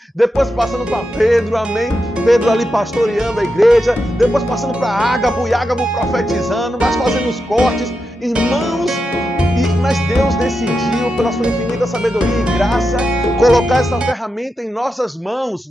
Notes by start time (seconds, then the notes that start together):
0.35 A#1 F3 G#3 C#4 F4, high bongo, high conga
0.61 C#5, high bongo, high conga
0.87 G#4, high bongo, high conga
1.13 F2 C#5, high conga
1.39 muted nylon-string guitar stroke, high bongo, high conga
1.64 G#4, high bongo, high conga
1.90 D#2 F3 G#3 C#4 F4, high bongo, low bongo, high conga
2.16 G#3 C#4 F4 C#5, high bongo, high conga
2.41 D#3 A#3 C#4 F#4, high bongo, high conga
2.67 high bongo, high conga
2.93 F#4, high bongo, high conga
3.19 A#1 A#4, high conga
3.44 muted nylon-string guitar stroke, high bongo, high conga
3.70 G#1 F#4, high bongo, high conga
3.95 A#1 D#3 A#3 C#4 F#4, high bongo, low bongo, high conga
4.22 A#3 C#4 F#4 G#4, high bongo
4.47 F3 G#3 C#4 F4, high bongo, high conga
4.73 C#5, high bongo, high conga
4.99 G#4, high bongo, high conga
5.25 F2 C#5, high conga
5.51 muted nylon-string guitar stroke, high bongo, high conga
5.77 G#4, high bongo, high conga
6.03 D#2 F3 G#3 C#4 F4, high bongo, low bongo, high conga
6.28 G#3 C#4 F4 C#5, high bongo, high conga
6.80 D#2 A#3 C#4 D#4 F#4 A#4, high bongo, high conga
7.06 D#2 A#3 C#4 D#4 F#4 A#4, high bongo, high conga
7.58 D#2 A#3 C#4 D#4 F#4 A#4, high bongo, high conga
8.35 D#2 A#3 C#4 D#4 F#4 A#4, high bongo, high conga
8.61 F3 G#3 C#4 F4, high bongo, high conga
8.87 C#4, high conga
9.12 F3 G#3 C#4 F4, high bongo, high conga
9.38 F2 G#3 C#4 F4, high conga, low conga
9.64 G#4, muted nylon-string guitar stroke, high bongo, high conga
9.90 C#4, high conga
10.15 D#2 F3 G#3 C#4 F4, high bongo, low bongo, high conga
10.41 G#3 C#4 F4 F#4, high conga
10.66 D#3 A#3 C#4 F#4, high bongo, high conga
10.92 F#4, high bongo, high conga
11.18 D#3 A#3 C#4 F#4, high bongo, high conga
11.43 A#1 A#3 C#4 F#4 C#5, high conga
11.69 muted nylon-string guitar stroke, high bongo, high conga
11.95 A#4, high bongo, high conga
12.20 A#1 D#3 A#3 C#4 F#4 C#5, high bongo, low bongo
12.46 A#3 C#4 F4 F#4, high bongo, high conga
12.71 F3 G#3 C#4 F4, high bongo, high conga
12.98 C#4, high conga
13.23 F3 G#3 C#4 F4, high bongo, high conga
13.49 F2 G#3 C#4 F4, high conga, low conga
13.75 G#4, muted nylon-string guitar stroke, high bongo, high conga, low conga
14.01 C#4, high conga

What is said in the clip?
Depois passando para Pedro, amém? Pedro ali pastoreando a igreja. Depois passando para Ágabo e Ágabo profetizando, mas fazendo os cortes. Irmãos, e, mas Deus decidiu, pela sua infinita sabedoria e graça, colocar essa ferramenta em nossas mãos.